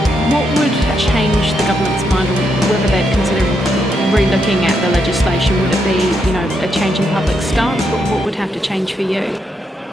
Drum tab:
RD |x-x-x-x-x-x-x-x-|x-x-x-x-x-x-x-x-|x-x-x-x-x-x-x---|----------------|
HH |----------------|----------------|----------------|x-x-x-x-x-x-x-x-|
SD |----o-------o---|----o-------o---|----o-------o-oo|----o-------o---|
BD |o-----o-o-o-----|o-----o-o-o-----|o-----o-o-o-----|o-------o-o-----|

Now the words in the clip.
What would change the government's mind on whether they'd consider re-looking at the legislation? Would it be, you know, a change in public stance? But what would have to change for you?